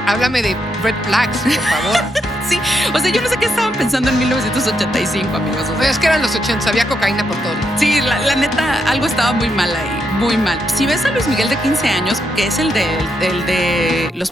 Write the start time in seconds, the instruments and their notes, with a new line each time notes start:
Already playing: picked electric bass G#2, overdriven electric guitar G#3 C#4 F4 G#4
0.14 picked electric bass F#1, ride
0.43 picked electric bass G#1, overdriven electric guitar G#3 B3 D#4 G#4, kick, ride
0.74 picked electric bass G#1, overdriven electric guitar G#3 B3 D#4 G#4, ride
1.04 picked electric bass G#1, overdriven electric guitar G#3 B3 D#4 G#4, ride
1.34 overdriven electric guitar G#3 B3 D#4 G#4, snare, ride
1.63 picked electric bass D#2, overdriven electric guitar G#3 B3 D#4 G#4, ride
1.93 picked electric bass C2, ride
2.23 picked electric bass C#2, overdriven electric guitar G#3 C#4 F4 G#4, kick, ride
2.54 picked electric bass C#2, overdriven electric guitar G#3 C#4 F4 G#4, ride
2.84 picked electric bass C#2, overdriven electric guitar G#3 C#4 F4 G#4, ride
3.14 overdriven electric guitar G#3 C#4 F4 G#4, snare, ride
3.44 picked electric bass G#2, overdriven electric guitar G#3 C#4 F4 G#4, ride
3.74 picked electric bass C#3, ride
4.03 picked electric bass G#1, overdriven electric guitar G#2 D#3 G#3 B3 D#4, kick, crash
4.33 picked electric bass G#1, overdriven electric guitar G#2 D#3 G#3 B3 D#4, ride
4.63 picked electric bass G#1, overdriven electric guitar G#2 D#3 G#3 B3 D#4, ride
4.93 picked electric bass D#2, overdriven electric guitar G#2 D#3 G#3 B3 D#4, snare, ride
5.23 picked electric bass G#1, ride
5.53 picked electric bass G#1, overdriven electric guitar G#2 D#3 G#3 B3 D#4, ride
5.83 picked electric bass C#2, overdriven electric guitar C#3 G#3 C#4 F4 G#4, kick, ride
6.12 picked electric bass C#2, overdriven electric guitar C#3 G#3 C#4 F4 G#4, ride
6.42 picked electric bass C#2, overdriven electric guitar C#3 G#3 C#4 F4 G#4, ride
6.72 picked electric bass C#2, overdriven electric guitar C#3 G#3 C#4 F4 G#4, snare, ride
7.02 picked electric bass G#1, ride
7.32 picked electric bass B2, overdriven electric guitar C#3 G#3 C#4 F4 G#4, ride
7.62 picked electric bass G#1, overdriven electric guitar G#2 D#3 G#3 B3 D#4 G#4, kick, ride
7.92 picked electric bass G#1, overdriven electric guitar G#2 D#3 G#3 B3 D#4 G#4, ride
8.21 picked electric bass G#1, overdriven electric guitar G#2 D#3 G#3 B3 D#4 G#4, ride
8.51 picked electric bass D#2, overdriven electric guitar G#2 D#3 G#3 B3 D#4 G#4, snare, ride
8.81 picked electric bass G#1, ride
9.10 picked electric bass D#2, overdriven electric guitar G#2 D#3 G#3 B3 D#4 G#4, ride
9.40 picked electric bass C#2, overdriven electric guitar C#3 G#3 C#4 F4 G#4, kick, ride
9.70 picked electric bass C#2, overdriven electric guitar C#3 G#3 C#4 F4 G#4, ride
10.00 picked electric bass C#2, overdriven electric guitar C#3 G#3 C#4 F4 G#4, ride
10.29 picked electric bass C#2, overdriven electric guitar C#3 G#3 C#4 F4 G#4, snare, ride
10.60 picked electric bass G#1, ride
10.89 picked electric bass B2, overdriven electric guitar C#3 G#3 C#4 F4 G#4, ride
11.20 picked electric bass G#1, overdriven electric guitar G#2 D#3 G#3 B3 D#4 G#4, kick, crash
11.49 picked electric bass G#1, overdriven electric guitar G#2 D#3 G#3 B3 D#4 G#4, ride
11.80 picked electric bass G#1, overdriven electric guitar G#2 D#3 G#3 B3 D#4 G#4, ride
12.09 picked electric bass D#2, overdriven electric guitar G#2 D#3 G#3 B3 D#4 G#4, snare, ride
12.40 picked electric bass G#1, ride
12.69 picked electric bass G#1, overdriven electric guitar G#2 D#3 G#3 B3 D#4 G#4, ride
12.99 picked electric bass C#2, overdriven electric guitar C#3 G#3 C#4 F4 G#4, kick, ride
13.29 picked electric bass C#2, overdriven electric guitar C#3 G#3 C#4 F4 G#4, ride
13.59 picked electric bass C#2, overdriven electric guitar C#3 G#3 C#4 F4 G#4, ride
13.89 picked electric bass C#2, overdriven electric guitar C#3 G#3 C#4 F4 G#4, snare, ride